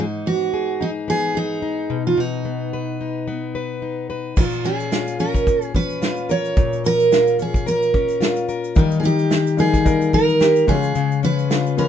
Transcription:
0.00 steel-string acoustic guitar G#2 D#4
0.26 steel-string acoustic guitar B3 F#4
0.54 steel-string acoustic guitar G#4
0.81 steel-string acoustic guitar D#4
1.08 steel-string acoustic guitar B3 G#4
1.35 steel-string acoustic guitar D#4 G#4
1.62 steel-string acoustic guitar D#4
1.90 steel-string acoustic guitar B2
2.07 steel-string acoustic guitar F4
2.17 steel-string acoustic guitar B2 D#4
2.45 steel-string acoustic guitar B3
2.73 steel-string acoustic guitar B4
3.01 steel-string acoustic guitar D#4
3.27 steel-string acoustic guitar B3
3.55 steel-string acoustic guitar B4
3.82 steel-string acoustic guitar D#4
4.10 steel-string acoustic guitar B4
4.36 steel-string acoustic guitar A#2 F4, kick, crash, shaker
4.52 shaker
4.64 steel-string acoustic guitar C#4 G#4, shaker
4.80 shaker
4.92 steel-string acoustic guitar F4, snare, shaker
5.07 shaker
5.19 steel-string acoustic guitar C#4 A#4, shaker
5.35 kick, shaker
5.47 kick, shaker
5.62 steel-string acoustic guitar G#4, shaker
5.75 steel-string acoustic guitar C#4 B4, kick, shaker
5.90 shaker
6.02 steel-string acoustic guitar F4, snare, shaker
6.16 shaker
6.29 steel-string acoustic guitar A#4 C#5, shaker
6.44 shaker
6.57 steel-string acoustic guitar A#2, kick, shaker
6.73 shaker
6.84 steel-string acoustic guitar C#4 A#4, shaker
7.00 shaker
7.12 steel-string acoustic guitar F4, snare, shaker
7.27 shaker
7.39 steel-string acoustic guitar C#4 G#4, shaker
7.54 kick, shaker
7.66 steel-string acoustic guitar A#4, shaker
7.82 shaker
7.94 steel-string acoustic guitar C#4, kick, shaker
8.08 shaker
8.10 shaker
8.21 steel-string acoustic guitar F4, snare, shaker
8.36 shaker
8.48 steel-string acoustic guitar A#4, shaker
8.64 shaker
8.75 steel-string acoustic guitar D#3 D#4, upright piano G3 A#3 D#4 A#4, kick, shaker
8.91 shaker
9.00 steel-string acoustic guitar D#4 G#4, shaker
9.04 steel-string acoustic guitar G4, shaker
9.19 shaker
9.30 snare, shaker
9.47 shaker
9.57 upright piano G3 A#3 D#4 A#4, steel-string acoustic guitar D#4 G#4, shaker
9.74 kick, snare, shaker
9.85 upright piano G3 A#3 D#4 A#4, steel-string acoustic guitar A#4, kick, shaker
10.01 shaker
10.13 steel-string acoustic guitar D#4 A#4, kick, shaker
10.29 shaker
10.40 steel-string acoustic guitar G4, snare, shaker
10.42 shaker
10.56 shaker
10.67 steel-string acoustic guitar C#3 G#4, upright piano G#3 C#4 E4 C#5, kick, shaker
10.69 shaker
10.75 upright piano F4
10.83 shaker
10.95 steel-string acoustic guitar C#3, shaker
11.12 shaker
11.23 steel-string acoustic guitar C#4 B4, shaker
11.39 shaker
11.50 steel-string acoustic guitar F4, snare, shaker
11.66 shaker
11.77 upright piano G#3 C#4 F4 B4, steel-string acoustic guitar C#4 A#4, shaker

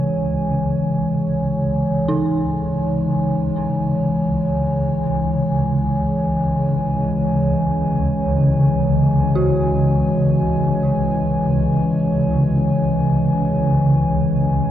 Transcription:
Already playing: synth drone C#2 C#3, analog synth pad E3 G#3 C#5 G#5
2.08 synth bell D#4
9.35 synth bell F#4

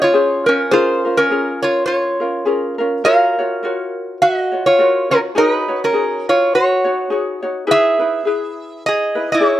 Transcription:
Already playing: ukulele C#4 F4 G#4 C5
0.02 resonator guitar played with a steel bar F4 C#5
0.13 ukulele C#4 F4 G#4 C5
0.46 ukulele C#4 F4 C5, resonator guitar played with a steel bar C#4 A#4
0.71 ukulele C#4 F4 G#4 A#4, resonator guitar played with a steel bar F4 C5
1.05 ukulele C#4 F4 A#4
1.17 resonator guitar played with a steel bar C#4 A#4
1.30 ukulele C#4 F4 G#4 A#4
1.62 resonator guitar played with a steel bar F4 C#5
1.86 resonator guitar played with a steel bar F4 C#5
2.20 ukulele C#4 F4 A#4
2.45 ukulele C#4 F4 G#4 A#4
2.78 ukulele C#4 F4 A#4
3.04 ukulele F4 F#4 A#4 C#5, resonator guitar played with a steel bar A#4 F5
3.39 ukulele F4 F#4 C#5
3.63 ukulele F4 F#4 A#4 C#5
4.22 resonator guitar played with a steel bar F#4 D#5
4.52 ukulele F4 F#4 C#5
4.66 resonator guitar played with a steel bar F4 C#5
4.79 ukulele F4 F#4 A#4 C#5
5.10 resonator guitar played with a steel bar C#4 A#4, ukulele F4 F#4 C#5
5.35 ukulele D#4 F#4 G#4 C#5, resonator guitar played with a steel bar D#4 A#4
5.49 resonator guitar played with a steel bar B4
5.68 ukulele D#4 F#4 C#5
5.84 resonator guitar played with a steel bar C#4 A#4
5.93 ukulele D#4 F#4 G#4 C#5
6.29 resonator guitar played with a steel bar F4 C#5
6.55 resonator guitar played with a steel bar F#4 C#5
6.84 ukulele D#4 F#4 C#5
7.10 ukulele D#4 F#4 G#4 C#5
7.42 ukulele D#4 F#4 C#5
7.67 ukulele D#4 E4 G#4 B4
7.71 resonator guitar played with a steel bar G#4 E5
7.99 ukulele D#4 E4 B4
8.25 ukulele E4 G#4 B4
8.86 resonator guitar played with a steel bar G#4 D#5
9.15 ukulele D#4 E4 B4
9.32 resonator guitar played with a steel bar E4 C#5
9.40 ukulele D#4 E4 G#4 B4

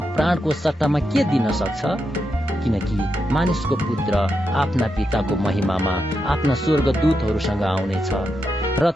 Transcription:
Already playing: upright bass F#2
0.01 grand piano F4 F5, high bongo, high conga
0.18 upright bass E2, high bongo, low bongo, high conga, high timbale, low timbale
0.34 high bongo, high conga
0.51 high bongo, high conga, high timbale, claves
0.67 high bongo, high conga, high timbale
0.83 high bongo, high conga, high timbale
1.00 upright bass G#2, grand piano F#3 G#3 D#4, high conga
1.16 grand piano G#5, high bongo, high conga, low conga, high timbale, claves
1.29 grand piano F#5
1.33 high bongo, high conga
1.39 grand piano G#5
1.49 upright bass A#1, grand piano A#5, high bongo, low bongo, high conga, high timbale, low timbale
1.66 grand piano F#5, high bongo, high timbale, claves
1.83 grand piano C#3 G#3 C4 F5, high bongo, high conga
1.99 grand piano G#4, high bongo, high conga, high timbale
2.15 grand piano C5, high bongo, high conga, high timbale, claves
2.32 upright bass D#2, grand piano F5, high conga
2.48 grand piano F3 G3 C#4 G5, high bongo, high conga, high timbale, claves
2.65 high bongo, high conga
2.81 upright bass G#1, high bongo, low bongo, high conga, high timbale
2.98 grand piano G5, high bongo, high conga
3.14 grand piano F3 A#3 C4 G#5, high bongo, high conga, high timbale, claves
3.30 grand piano A#5, high bongo, high conga, high timbale
3.47 grand piano C6, high bongo, high conga, high timbale
3.64 upright bass G#2, grand piano C#6, high conga
3.80 grand piano C6, high bongo, high conga, low conga, high timbale, claves
3.97 grand piano G#5, high bongo, high conga, low conga
4.13 upright bass F2, grand piano F5, high bongo, low bongo, high conga, high timbale
4.29 grand piano F#5, high bongo, high conga, high timbale, claves
4.47 grand piano D#3 G#3 B3 G#5, high bongo, high conga
4.62 grand piano B4, high bongo, high conga, high timbale
4.79 grand piano D#5, high bongo, high conga, high timbale, claves
4.95 upright bass A#1, grand piano G5, high conga
5.12 grand piano F3 G#3 D4 G#5, high bongo, high conga, high timbale, claves
5.29 low bongo, low conga, high timbale
5.45 upright bass D#2, low bongo, low conga, low timbale
5.62 low bongo, low conga, low timbale
5.78 grand piano F#3 F#4 A#4, horn section A#4, high bongo, high conga, high timbale, claves
5.96 grand piano D#3 D#4 D#5, high bongo, high conga
6.11 horn section G#4, high bongo, high conga, high timbale
6.28 upright bass D#2, grand piano F#3 F#4 A#4, high bongo, high conga
6.44 horn section F#4, high bongo, high conga, low conga, high timbale, claves
6.62 grand piano F#3 F#4 A#4, high conga
6.78 upright bass C#2, horn section F4, high bongo, low bongo, high conga, high timbale, low timbale
6.94 grand piano E3 E4 E5, horn section E4, high bongo, high conga, high timbale, claves
7.11 grand piano E3 E4, high bongo, high conga
7.28 high conga, high timbale
7.44 grand piano G#3 G#4 B4, high bongo, high conga, high timbale, claves
7.61 upright bass F#2, grand piano A#3 A#4 C#5, high bongo, high conga
7.77 high bongo, high conga, high timbale, claves
7.93 grand piano F#3 F#4 F#5, high bongo, high conga, high timbale
8.10 upright bass B1, grand piano A#3 A#4 C#5, high bongo, low bongo, high conga, high timbale
8.26 high bongo, high conga, high timbale
8.43 grand piano B3 B4 D#5, horn section G#4, high bongo, high conga, high timbale, claves
8.61 grand piano F#3 F#4 F#5, horn section A#4, high bongo, high conga
8.76 high bongo, high conga, high timbale

